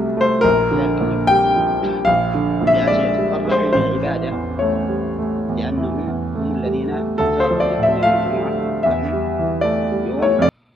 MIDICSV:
0, 0, Header, 1, 2, 480
1, 0, Start_track
1, 0, Tempo, 817439
1, 260, Time_signature, 4, 2, 24, 8
1, 1704, Tempo, 863309
1, 3624, Tempo, 842697
1, 4584, Tempo, 805369
1, 6044, End_track
2, 0, Start_track
2, 0, Title_t, "Grand piano"
2, 0, Program_c, 0, 0
2, 0, Control_c, 0, 64, 127
2, 0, Note_on_c, 0, 36, 61
2, 0, Note_on_c, 0, 48, 54
2, 0, Note_on_c, 0, 54, 54
2, 0, Note_on_c, 0, 55, 46
2, 0, Note_on_c, 0, 57, 55
2, 0, Note_on_c, 0, 69, 86
2, 98, Note_off_c, 0, 55, 0
2, 100, Note_off_c, 0, 57, 0
2, 100, Note_on_c, 0, 57, 55
2, 122, Note_on_c, 0, 72, 89
2, 135, Note_off_c, 0, 69, 0
2, 235, Note_off_c, 0, 36, 0
2, 241, Note_on_c, 0, 70, 99
2, 250, Note_off_c, 0, 72, 0
2, 258, Note_on_c, 0, 34, 69
2, 259, Note_off_c, 0, 57, 0
2, 272, Control_c, 0, 64, 0
2, 277, Note_off_c, 0, 54, 0
2, 278, Note_off_c, 0, 48, 0
2, 374, Control_c, 0, 64, 127
2, 418, Note_on_c, 0, 50, 54
2, 593, Note_on_c, 0, 46, 51
2, 689, Note_off_c, 0, 50, 0
2, 748, Note_off_c, 0, 70, 0
2, 748, Note_on_c, 0, 79, 106
2, 764, Note_on_c, 0, 55, 57
2, 854, Note_off_c, 0, 46, 0
2, 916, Note_on_c, 0, 53, 46
2, 1013, Note_off_c, 0, 55, 0
2, 1066, Note_on_c, 0, 55, 51
2, 1072, Note_off_c, 0, 53, 0
2, 1202, Note_on_c, 0, 77, 94
2, 1203, Note_off_c, 0, 34, 0
2, 1215, Note_on_c, 0, 34, 62
2, 1222, Note_off_c, 0, 79, 0
2, 1224, Note_off_c, 0, 55, 0
2, 1236, Control_c, 0, 64, 0
2, 1343, Control_c, 0, 64, 127
2, 1377, Note_on_c, 0, 50, 48
2, 1534, Note_on_c, 0, 46, 49
2, 1569, Note_on_c, 0, 76, 97
2, 1571, Note_off_c, 0, 77, 0
2, 1636, Note_off_c, 0, 50, 0
2, 1688, Note_on_c, 0, 74, 82
2, 1697, Note_off_c, 0, 76, 0
2, 1703, Note_on_c, 0, 56, 51
2, 1793, Note_off_c, 0, 46, 0
2, 1857, Note_on_c, 0, 55, 43
2, 1954, Note_off_c, 0, 56, 0
2, 2009, Note_on_c, 0, 56, 52
2, 2016, Note_off_c, 0, 55, 0
2, 2044, Note_on_c, 0, 72, 80
2, 2050, Note_off_c, 0, 74, 0
2, 2151, Note_off_c, 0, 34, 0
2, 2154, Note_off_c, 0, 72, 0
2, 2162, Note_on_c, 0, 72, 86
2, 2172, Note_on_c, 0, 33, 59
2, 2175, Note_off_c, 0, 56, 0
2, 2189, Control_c, 0, 64, 0
2, 2300, Control_c, 0, 64, 127
2, 2332, Note_on_c, 0, 52, 43
2, 2492, Note_on_c, 0, 40, 46
2, 2589, Note_off_c, 0, 52, 0
2, 2642, Note_on_c, 0, 73, 68
2, 2648, Note_off_c, 0, 72, 0
2, 2655, Note_on_c, 0, 57, 46
2, 2749, Note_off_c, 0, 40, 0
2, 2807, Note_on_c, 0, 55, 40
2, 2913, Note_off_c, 0, 57, 0
2, 2974, Note_off_c, 0, 55, 0
2, 2974, Note_on_c, 0, 57, 43
2, 3116, Note_off_c, 0, 33, 0
2, 3144, Note_on_c, 0, 40, 46
2, 3237, Note_off_c, 0, 57, 0
2, 3302, Note_on_c, 0, 52, 44
2, 3401, Note_off_c, 0, 40, 0
2, 3467, Note_on_c, 0, 40, 43
2, 3559, Note_off_c, 0, 52, 0
2, 3622, Note_on_c, 0, 57, 47
2, 3723, Note_off_c, 0, 40, 0
2, 3791, Note_on_c, 0, 55, 37
2, 3861, Note_off_c, 0, 73, 0
2, 3884, Note_off_c, 0, 57, 0
2, 3946, Note_on_c, 0, 57, 44
2, 3952, Note_off_c, 0, 55, 0
2, 4093, Note_on_c, 0, 69, 86
2, 4103, Note_on_c, 0, 38, 58
2, 4107, Note_off_c, 0, 57, 0
2, 4119, Control_c, 0, 64, 0
2, 4219, Note_off_c, 0, 69, 0
2, 4219, Note_on_c, 0, 72, 76
2, 4227, Control_c, 0, 64, 127
2, 4278, Note_on_c, 0, 53, 49
2, 4333, Note_on_c, 0, 74, 79
2, 4342, Note_off_c, 0, 72, 0
2, 4434, Note_on_c, 0, 45, 44
2, 4458, Note_off_c, 0, 74, 0
2, 4463, Note_on_c, 0, 76, 79
2, 4526, Note_off_c, 0, 53, 0
2, 4576, Note_on_c, 0, 77, 88
2, 4583, Note_off_c, 0, 76, 0
2, 4586, Note_on_c, 0, 57, 53
2, 4687, Note_off_c, 0, 45, 0
2, 4750, Note_on_c, 0, 55, 42
2, 4847, Note_off_c, 0, 57, 0
2, 4911, Note_off_c, 0, 55, 0
2, 4914, Note_on_c, 0, 57, 48
2, 5043, Note_off_c, 0, 38, 0
2, 5055, Note_on_c, 0, 76, 78
2, 5067, Note_off_c, 0, 77, 0
2, 5069, Note_on_c, 0, 40, 59
2, 5072, Note_off_c, 0, 57, 0
2, 5079, Control_c, 0, 64, 0
2, 5164, Control_c, 0, 64, 127
2, 5230, Note_on_c, 0, 55, 48
2, 5389, Note_on_c, 0, 52, 45
2, 5484, Note_off_c, 0, 55, 0
2, 5521, Note_on_c, 0, 74, 85
2, 5534, Note_on_c, 0, 57, 47
2, 5539, Note_off_c, 0, 76, 0
2, 5642, Note_off_c, 0, 52, 0
2, 5697, Note_on_c, 0, 55, 44
2, 5793, Note_off_c, 0, 57, 0
2, 5859, Note_off_c, 0, 55, 0
2, 5861, Note_on_c, 0, 57, 52
2, 5886, Note_on_c, 0, 73, 84
2, 5890, Note_off_c, 0, 74, 0
2, 5982, Note_on_c, 0, 41, 65
2, 5999, Note_off_c, 0, 40, 0
2, 6002, Note_on_c, 0, 74, 96
2, 6006, Note_on_c, 0, 29, 62
2, 6015, Note_off_c, 0, 73, 0
2, 6022, Note_off_c, 0, 57, 0
2, 6035, Control_c, 0, 64, 0
2, 6044, Note_off_c, 0, 29, 0
2, 6044, Note_off_c, 0, 41, 0
2, 6044, Note_off_c, 0, 74, 0
2, 6044, End_track
0, 0, End_of_file